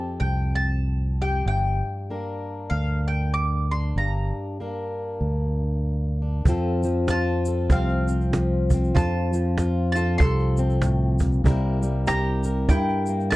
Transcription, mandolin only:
Already playing: A5
0.20 G5
0.55 A5
1.22 G5
1.48 G5
2.70 F5
3.08 G5
3.34 D6
3.71 C6
3.98 A#5
7.10 A5
7.72 F5
8.96 A5
9.92 A5
10.18 C6
12.07 A#5
12.69 G5
13.30 A5

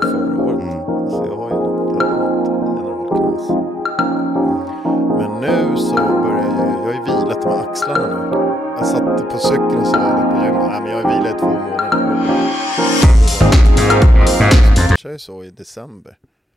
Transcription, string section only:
Already playing: F4 G#4 D#5 G5
0.14 D#4 C#5
1.13 F4 A#4 C5 G#5
3.12 G#4 D#5 G5
4.11 D#4 C#5
5.10 F4 A#4 C5 G#5
7.08 G#4 D#5 G5
8.07 D#4 C#5 G5
9.06 F4 A#4 C5 G#5
11.05 G#4 D#5 G5
12.04 D#4 C#5
13.03 C4 A#4 F5

